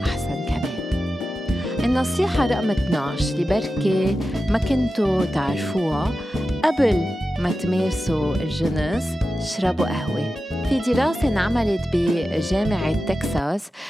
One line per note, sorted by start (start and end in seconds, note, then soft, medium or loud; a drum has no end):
0.00 2.32 F3 medium
0.00 2.31 G4 medium
0.05 0.28 F1 loud
0.05 0.53 F3 medium
0.05 2.32 A#3 medium
0.05 0.53 A#3 medium
0.05 0.53 C4 medium
0.05 2.32 D#4 medium
0.05 0.53 D#4 medium
0.05 0.53 G4 loud
0.05 0.66 F5 loud
0.05 kick loud
0.05 closed hi-hat medium
0.05 muted conga soft
0.20 closed hi-hat soft
0.34 closed hi-hat medium
0.49 0.60 D#2 medium
0.49 kick medium
0.49 snare soft
0.49 closed hi-hat soft
0.63 1.20 D5 medium
0.63 snare loud
0.63 closed hi-hat medium
0.63 high conga medium
0.78 1.06 F3 medium
0.78 1.06 A#3 medium
0.78 1.06 C4 medium
0.78 1.06 D#4 medium
0.78 1.06 G4 medium
0.78 muted fingered electric bass stroke soft
0.78 closed hi-hat soft
0.91 1.14 F2 medium
0.91 kick medium
0.91 closed hi-hat medium
0.91 muted conga soft
1.06 closed hi-hat soft
1.20 1.49 F3 medium
1.20 1.48 A#3 medium
1.20 1.48 C4 medium
1.20 1.49 D#4 medium
1.20 1.49 G4 medium
1.20 1.65 D5 medium
1.20 closed hi-hat medium
1.20 muted conga soft
1.35 muted fingered electric bass stroke soft
1.35 closed hi-hat soft
1.48 1.60 F2 loud
1.48 kick medium
1.48 closed hi-hat medium
1.48 muted conga soft
1.48 high conga medium
1.64 2.11 F3 medium
1.64 2.10 A#3 medium
1.64 2.10 C4 medium
1.64 2.10 D#4 medium
1.64 2.10 A#4 medium
1.64 1.79 C5 medium
1.64 muted fingered electric bass stroke soft
1.77 1.89 C2 medium
1.77 2.23 D#5 medium
1.77 snare medium
1.77 closed hi-hat medium
1.77 high conga medium
1.91 2.34 F2 medium
1.91 closed hi-hat soft
2.06 snare soft
2.06 closed hi-hat medium
2.21 2.36 F5 medium
2.21 snare soft
2.21 closed hi-hat soft
2.34 2.57 D2 loud
2.34 4.60 D#3 medium
2.34 2.82 D#3 medium
2.34 2.82 A3 medium
2.34 2.82 C4 medium
2.34 4.61 C4 medium
2.34 4.61 D4 medium
2.34 2.82 D4 medium
2.34 4.60 F#4 medium
2.34 2.82 F#4 loud
2.34 2.64 D#5 loud
2.34 kick loud
2.34 closed hi-hat medium
2.34 muted conga soft
2.49 snare soft
2.49 closed hi-hat soft
2.63 3.20 D5 medium
2.63 closed hi-hat medium
2.77 2.88 C2 medium
2.77 kick medium
2.77 snare soft
2.77 closed hi-hat soft
2.91 snare loud
2.91 closed hi-hat medium
2.91 high conga medium
3.05 3.34 D#3 medium
3.05 3.34 A3 medium
3.05 3.34 C4 medium
3.05 3.34 D4 medium
3.05 3.34 A4 medium
3.05 muted fingered electric bass stroke soft
3.05 closed hi-hat soft
3.20 3.42 D3 medium
3.20 4.02 C5 medium
3.20 kick medium
3.20 closed hi-hat medium
3.20 muted conga soft
3.20 low conga medium
3.34 closed hi-hat soft
3.48 3.76 D#3 medium
3.48 3.77 A3 medium
3.48 3.77 C4 medium
3.48 3.77 D4 medium
3.48 3.77 F#4 medium
3.48 kick medium
3.48 muted conga soft
3.63 muted fingered electric bass stroke soft
3.63 snare medium
3.76 3.88 D3 medium
3.76 mid tom medium
3.76 muted conga soft
3.76 high conga medium
3.91 4.38 D#3 medium
3.91 4.38 A3 medium
3.91 4.38 C4 medium
3.91 4.38 D4 medium
3.91 4.38 F#4 medium
3.91 muted fingered electric bass stroke soft
3.91 mid tom medium
4.05 4.31 C2 medium
4.05 snare medium
4.05 high conga medium
4.20 snare medium
4.33 4.59 A1 medium
4.33 5.05 E5 medium
4.33 snare medium
4.48 kick medium
4.62 4.85 G1 medium
4.62 4.82 G3 medium
4.62 4.82 A3 medium
4.62 4.82 B3 medium
4.62 4.82 D4 medium
4.62 4.82 F#4 medium
4.62 kick medium
4.62 crash medium
4.62 muted conga soft
4.91 4.98 D4 soft
4.91 4.98 A4 soft
4.91 closed hi-hat soft
4.91 muted conga soft
5.05 5.38 D2 medium
5.05 5.19 D5 medium
5.05 closed hi-hat soft
5.19 5.39 G3 medium
5.19 5.39 A3 medium
5.19 5.39 B3 medium
5.19 5.39 D4 medium
5.19 5.39 E4 medium
5.19 5.48 D5 medium
5.19 snare loud
5.19 closed hi-hat medium
5.19 high conga medium
5.48 5.70 G2 medium
5.48 5.77 G3 medium
5.48 5.77 A3 medium
5.48 5.77 B3 medium
5.48 5.77 D4 medium
5.48 5.77 F#4 medium
5.48 5.78 E5 medium
5.48 closed hi-hat medium
5.48 high conga medium
5.77 6.07 D5 medium
5.77 muted fingered electric bass stroke soft
5.77 closed hi-hat medium
5.77 muted conga soft
5.91 6.14 D2 medium
5.91 6.20 G3 medium
5.91 6.20 A3 medium
5.91 6.20 B3 medium
5.91 6.20 D4 medium
5.91 6.20 G4 medium
5.91 closed hi-hat soft
6.05 6.59 B4 medium
6.05 kick medium
6.05 closed hi-hat medium
6.20 muted fingered electric bass stroke soft
6.34 6.56 D2 medium
6.34 6.63 G3 medium
6.34 6.63 A3 medium
6.34 6.62 B3 medium
6.34 6.63 D4 medium
6.34 6.63 E4 medium
6.34 snare medium
6.34 closed hi-hat medium
6.34 high conga medium
6.49 kick medium
6.49 closed hi-hat soft
6.63 7.38 F#5 medium
6.63 open hi-hat medium
6.63 muted conga soft
6.78 7.11 G2 medium
6.78 6.84 D4 soft
6.78 6.85 F#4 soft
6.78 closed hi-hat soft
6.91 7.10 G3 medium
6.91 7.10 A3 medium
6.91 7.10 B3 medium
6.91 7.11 D4 medium
6.91 7.10 E4 medium
6.91 kick medium
6.91 closed hi-hat medium
6.91 muted conga soft
7.07 snare soft
7.07 closed hi-hat soft
7.20 7.43 F#1 medium
7.20 7.27 D4 soft
7.20 7.27 A4 soft
7.20 closed hi-hat medium
7.20 muted conga soft
7.35 7.49 D5 medium
7.35 closed hi-hat soft
7.49 7.68 G3 medium
7.49 7.68 A3 medium
7.49 7.68 B3 medium
7.49 7.68 D4 medium
7.49 7.68 F#4 medium
7.49 7.79 C#5 medium
7.49 snare loud
7.49 closed hi-hat medium
7.49 high conga medium
7.64 7.86 G2 medium
7.77 8.05 G3 medium
7.77 8.05 A3 medium
7.77 8.05 B3 medium
7.77 8.05 D4 medium
7.77 8.06 F#4 medium
7.77 8.60 B4 medium
7.77 snare soft
7.77 open hi-hat medium
7.92 kick medium
7.92 snare soft
7.92 closed hi-hat soft
8.07 8.40 B1 medium
8.07 closed hi-hat medium
8.07 muted conga soft
8.07 low conga medium
8.20 8.49 G3 medium
8.20 8.49 A3 medium
8.20 8.49 B3 medium
8.20 8.49 D4 medium
8.20 8.49 F#4 medium
8.35 kick medium
8.35 closed hi-hat medium
8.35 high conga medium
8.50 8.83 F#1 medium
8.50 closed hi-hat soft
8.62 8.91 G3 medium
8.62 8.91 A3 medium
8.62 8.91 B3 medium
8.62 8.91 D4 medium
8.62 8.91 A4 medium
8.62 snare medium
8.62 closed hi-hat medium
8.62 high conga medium
8.78 kick medium
8.78 closed hi-hat soft
8.92 9.15 E2 medium
8.92 9.64 E5 medium
8.92 open hi-hat medium
8.92 muted conga soft
9.07 9.14 D4 soft
9.07 9.14 F#4 soft
9.07 closed hi-hat soft
9.21 9.43 A1 medium
9.21 9.40 A3 medium
9.21 9.40 B3 medium
9.21 9.40 C#4 medium
9.21 9.40 E4 medium
9.21 9.40 G#4 medium
9.21 kick loud
9.21 closed hi-hat medium
9.21 muted conga soft
9.50 closed hi-hat soft
9.50 muted conga soft
9.64 9.98 E2 medium
9.64 9.70 D#5 medium
9.64 closed hi-hat soft
9.78 9.97 A3 medium
9.78 9.97 B3 medium
9.78 9.97 C#4 medium
9.78 9.98 E4 medium
9.78 9.98 B4 medium
9.78 10.35 D#5 medium
9.78 snare medium
9.78 closed hi-hat medium
9.78 high conga medium
10.07 10.29 A2 medium
10.07 10.35 A3 medium
10.07 10.36 B3 medium
10.07 10.36 C#4 medium
10.07 10.35 E4 medium
10.07 10.36 G#4 medium
10.07 snare soft
10.07 closed hi-hat medium
10.07 high conga medium
10.36 10.62 C#5 medium
10.36 muted fingered electric bass stroke soft
10.36 closed hi-hat medium
10.36 muted conga soft
10.50 10.72 E2 medium
10.50 10.79 A3 medium
10.50 10.79 B3 medium
10.50 10.79 C#4 medium
10.50 10.79 E4 medium
10.50 10.79 G#4 medium
10.50 closed hi-hat soft
10.65 10.79 D#5 medium
10.65 kick medium
10.65 closed hi-hat soft
10.78 11.16 E5 medium
10.78 muted fingered electric bass stroke soft
10.78 snare soft
10.93 11.04 E2 medium
10.93 11.21 A3 medium
10.93 11.21 B3 medium
10.93 11.21 C#4 medium
10.93 11.21 E4 medium
10.93 11.21 F#4 medium
10.93 snare medium
10.93 closed hi-hat medium
10.93 high conga medium
11.08 closed hi-hat soft
11.15 11.22 F5 medium
11.22 11.66 F1 medium
11.22 11.68 G3 medium
11.22 11.68 C4 medium
11.22 11.68 E4 medium
11.22 11.68 F4 medium
11.22 11.68 A4 medium
11.22 11.94 E5 medium
11.22 kick medium
11.22 open hi-hat medium
11.37 closed hi-hat soft
11.51 closed hi-hat medium
11.51 muted conga soft
11.65 closed hi-hat soft
11.79 12.01 E1 medium
11.79 11.87 F4 soft
11.79 11.87 A4 soft
11.79 closed hi-hat medium
11.79 muted conga soft
11.94 12.06 D5 medium
11.94 closed hi-hat soft
12.07 12.27 G3 medium
12.07 12.27 C4 medium
12.07 12.27 E4 medium
12.07 12.27 F4 medium
12.07 12.27 G4 medium
12.07 12.65 D5 medium
12.07 snare medium
12.07 closed hi-hat medium
12.07 high conga medium
12.22 12.45 F2 medium
12.36 12.65 G3 medium
12.36 12.65 C4 medium
12.36 12.65 E4 medium
12.36 12.65 F4 medium
12.36 12.65 C5 medium
12.36 open hi-hat medium
12.51 kick medium
12.51 closed hi-hat soft
12.65 12.99 A1 medium
12.65 13.41 E5 medium
12.65 closed hi-hat medium
12.65 muted conga soft
12.65 low conga medium
12.80 13.09 G3 medium
12.80 13.09 C4 medium
12.80 13.09 E4 medium
12.80 13.09 F4 medium
12.80 13.09 G4 medium
12.94 kick medium
12.94 closed hi-hat soft
12.94 high conga medium
13.09 13.41 E1 medium
13.09 closed hi-hat soft
13.22 13.41 G3 medium
13.22 13.41 C4 medium
13.22 13.41 E4 medium
13.22 13.41 F4 medium
13.22 13.41 B4 medium
13.22 snare medium
13.22 closed hi-hat medium
13.22 high conga medium
13.37 kick medium
13.37 closed hi-hat soft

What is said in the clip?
أحسن كمان. النصيحة رقم 12 اللي بركي ما كنتوا تعرفوها قبل ما تمارسوا الجنس اشربوا قهوة. في دراسة انعملت بجامعة تكساس